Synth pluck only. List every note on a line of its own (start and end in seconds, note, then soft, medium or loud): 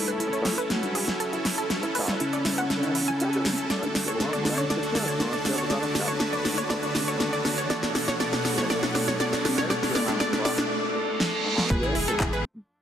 0.08 0.15 B4 medium
0.20 0.27 E4 medium
0.33 0.40 C#5 medium
0.45 0.52 E4 medium
0.58 0.65 B4 medium
0.70 0.77 E4 medium
0.83 0.90 E4 medium
0.95 1.02 G#4 medium
1.08 1.15 E4 medium
1.20 1.27 A4 loud
1.33 1.40 E4 medium
1.45 1.52 E4 medium
1.58 1.65 A4 medium
1.70 1.77 E4 medium
1.83 1.90 E4 medium
1.95 2.02 B4 medium
2.08 2.15 E4 medium
2.20 2.28 E4 medium
2.33 2.40 D5 medium
2.45 2.53 E4 medium
2.58 2.65 F#5 medium
2.70 2.78 E4 medium
2.83 2.90 E4 medium
2.95 3.03 E4 medium
3.08 3.60 G#5 medium
3.70 3.77 D5 medium
3.83 3.90 D4 medium
3.95 4.02 D4 medium
4.08 4.15 C#5 medium
4.20 4.27 D4 medium
4.33 4.40 D5 medium
4.45 4.52 D4 medium
4.58 4.65 C#5 medium
4.70 4.77 D5 medium
4.83 4.90 D4 medium
4.95 5.02 D4 medium
5.08 5.15 C#5 medium
5.20 5.27 D4 medium
5.33 5.40 D5 medium
5.45 5.52 D4 medium
5.58 5.65 C#5 medium
5.70 5.77 D5 medium
5.83 5.90 D4 medium
5.95 6.02 D4 medium
6.08 6.15 C#5 medium
6.20 6.27 D4 medium
6.33 6.40 D5 medium
6.45 6.52 D4 medium
6.58 6.65 C#5 medium
6.70 6.77 D5 loud
6.83 6.90 D4 medium
6.95 7.02 D4 medium
7.08 7.15 C#5 medium
7.20 7.27 D4 medium
7.33 7.40 D5 medium
7.45 7.52 D4 medium
7.58 7.65 C#5 medium
7.70 7.77 D5 medium
7.83 7.90 D4 medium
7.95 8.02 D4 medium
8.08 8.15 C#5 medium
8.20 8.27 D5 loud
8.33 8.40 D4 medium
8.45 8.52 D4 medium
8.58 8.65 C#5 medium
8.70 8.77 D5 medium
8.83 8.90 D4 medium
8.95 9.02 D4 medium
9.08 9.15 C#5 medium
9.20 9.27 D5 loud
9.33 9.40 D4 medium
9.45 9.53 D4 medium
9.58 9.65 C#5 medium
9.70 9.77 D5 medium
9.83 9.90 D4 medium
9.95 10.03 D5 loud
10.08 10.15 D4 medium
10.20 10.28 D5 loud
10.33 10.40 D4 medium
10.45 10.53 D5 medium
10.58 10.65 D4 medium
11.70 11.78 B4 medium
11.83 11.90 E4 medium
11.95 12.03 E4 medium
12.08 12.15 A4 medium
12.20 12.28 E4 medium
12.33 12.40 B4 medium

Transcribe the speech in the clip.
בצד השני של הקו, או שהם בסדר עם זה. ואז הוא אמר, אולי נתקשר, שלא נעשה עבודה לשווא, אנחנו עובדים כבר חצי שנה. ומי שמנהל את קרן אנה פרנק אמר לי, להפך,